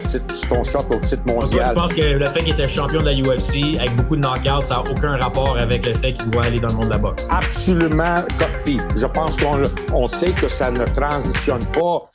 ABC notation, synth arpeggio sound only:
X:1
M:4/4
L:1/16
Q:"Swing 16ths" 1/4=122
K:Fdor
V:1 name="Synth arpeggio sound"
F z F z A c z A c z c z B F z A | F z F z G c z G c z c z B F z G | F z F z A c z A c z c z B F z A | F z F z A c z A c z c z B F z A |
F z F z A c z A c z c z B F z A | F z F z G c z G c z c z B F z G |]